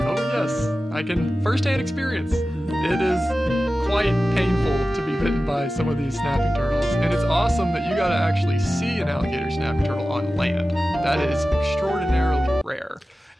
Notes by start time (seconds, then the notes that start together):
Already playing: A#3 D5
0.00 C3 G4
0.17 A#4
0.36 D#4
0.57 A2 C3
0.94 D#4
1.16 G2 C3 A#3
1.52 D#4
1.74 F2 C3 A#4
2.10 D#4
2.31 D#2 C3 A#4
2.68 D#4
2.73 A#5
2.89 D2 C3 A#3 G5
3.12 F5
3.25 D#4
3.32 C5
3.46 C2 C3 A#3 C5
3.68 A#4
3.82 D#4
3.88 G4
4.04 A#1 A#2
4.40 A2
4.61 G1 G2 F4
4.97 F4, muted upright bass stroke
5.19 F1 G2 A#3
5.53 F4, muted upright bass stroke
5.76 A1 G2 A#3
6.14 F4
6.19 A#5
6.33 G1 G2 A#4
6.38 F5
6.57 D5
6.71 D4
6.82 F4
6.91 A#1 G2 G4
7.12 A#4
7.28 F4
7.34 F5
7.48 D2 G2 A#3
7.86 F4
7.91 F5
8.06 G2 A#3
8.43 F4
8.63 F2 C3
8.99 D3
9.21 D#2 D#3 G4
9.57 D#4
9.79 G2 D#3 D4
10.16 D#4
10.36 F2 D#3 D4
10.72 D#4 A#5
10.94 D#2 F3 F5
11.16 F#4 A#4 D5
11.29 D#3
11.51 D2 D3 A4
11.87 F#4 F#5
12.08 C2 D3 C4
12.44 F#4 D5